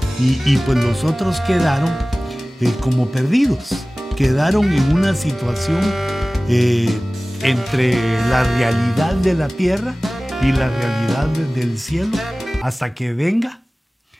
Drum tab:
CC |x---------------|----------------|----------------|----------------|
RD |--b-b-b-b-b-b-b-|b-b-b-b-b-b-b-b-|b-b-b-b-b-b-b-b-|b-b-b---b-b-b---|
HH |----------------|----------------|----------------|------o-------o-|
SD |----o-------o---|----o------oo---|-o--o-------o---|----o----o-oo---|
BD |o----o---------o|o----o---------o|o----o---------o|o--------------o|

CC |----------------|----------------|
RD |b-b-b-b-b-b-b-b-|b-b-b-b-b-b-b-b-|
HH |----------------|----------------|
SD |----o-------o---|----o------oo---|
BD |o----o---------o|o----o---------o|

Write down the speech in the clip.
y, pues los otros quedaron eh, como perdidos, quedaron en una situación eh, entre la realidad de la tierra y la realidad del cielo hasta que venga